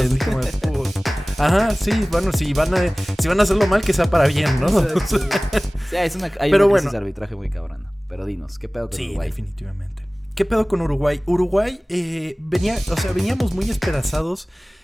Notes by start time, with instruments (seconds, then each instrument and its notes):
0.10 analog synth bass G1, closed hi-hat
0.21 kick, clap, closed hi-hat
0.32 analog synth bass G1, closed hi-hat
0.42 analog synth bass G1, open hi-hat, ride
0.53 analog synth bass G1, closed hi-hat
0.64 kick, closed hi-hat
0.74 analog synth bass G2, open hi-hat
0.85 analog synth bass G2, open hi-hat, ride
0.96 analog synth bass G2, closed hi-hat
1.06 kick, clap, closed hi-hat
1.17 analog synth bass G1, closed hi-hat
1.27 analog synth bass G1, open hi-hat, ride
1.38 analog synth bass G1, closed hi-hat
1.49 kick, closed hi-hat
1.59 analog synth bass G1, clap, closed hi-hat
1.70 analog synth bass G1, open hi-hat, ride
1.81 analog synth bass G1, closed hi-hat
1.91 kick, clap, closed hi-hat
2.02 analog synth bass G1, closed hi-hat
2.13 analog synth bass G1, open hi-hat, ride
2.23 analog synth bass G1, closed hi-hat
2.34 kick, closed hi-hat
2.44 analog synth bass G1, closed hi-hat
2.55 analog synth bass F1, open hi-hat, ride
2.66 analog synth bass G1, closed hi-hat
2.76 kick, clap, closed hi-hat
2.87 analog synth bass G2, closed hi-hat
2.98 analog synth bass G2, open hi-hat, ride
3.08 analog synth bass G2, closed hi-hat
3.19 kick, closed hi-hat
3.30 analog synth bass G1, closed hi-hat
3.40 analog synth bass G1, open hi-hat, ride
3.51 analog synth bass G1, closed hi-hat
3.62 kick, clap, closed hi-hat
3.72 analog synth bass G1, closed hi-hat
3.83 analog synth bass G1, open hi-hat, ride
3.93 analog synth bass G1, closed hi-hat
4.04 kick, closed hi-hat
4.15 analog synth bass G2, open hi-hat
4.25 analog synth bass G2, open hi-hat, ride
4.36 analog synth bass G2, closed hi-hat
4.47 kick, clap, closed hi-hat
4.57 analog synth bass G1, closed hi-hat
4.68 analog synth bass G1, open hi-hat, ride
4.79 analog synth bass G1, closed hi-hat
4.89 closed hi-hat
5.00 analog synth bass G1, clap, closed hi-hat
5.10 analog synth bass G1, open hi-hat, ride
5.21 analog synth bass G1, closed hi-hat
5.32 clap, closed hi-hat
5.42 analog synth bass G1, closed hi-hat
5.53 analog synth bass G1, open hi-hat, ride
5.64 analog synth bass G1, closed hi-hat
5.74 analog synth bass G1
7.44 analog synth bass G1
9.15 analog synth bass G1
10.85 analog synth bass G1
12.55 kick, closed hi-hat, ride, crash
12.66 analog synth bass G1, closed hi-hat
12.76 analog synth bass F1, open hi-hat
12.87 analog synth bass G1, closed hi-hat
12.98 kick, clap, closed hi-hat, ride
13.08 analog synth bass G2, closed hi-hat
13.19 analog synth bass G2, open hi-hat
13.30 analog synth bass G2, closed hi-hat
13.40 kick, closed hi-hat, ride
13.51 analog synth bass G1, closed hi-hat
13.61 analog synth bass G1, open hi-hat
13.72 analog synth bass G1, closed hi-hat
13.83 kick, clap, closed hi-hat, ride
13.93 analog synth bass G1, closed hi-hat
14.04 analog synth bass G1, open hi-hat
14.15 analog synth bass G1, closed hi-hat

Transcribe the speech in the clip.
ayuden. así como de, "Put". Ajá, sí, bueno, si van a, si van a hacerlo mal, que sea para bien, ¿no? O sea, Sí, es una, hay Pero una bueno. de arbitraje muy cabrona. Pero dinos, ¿qué pedo con sí, Uruguay? definitivamente. ¿Qué pedo con Uruguay? Uruguay eh, venía, o sea, veníamos muy esperanzados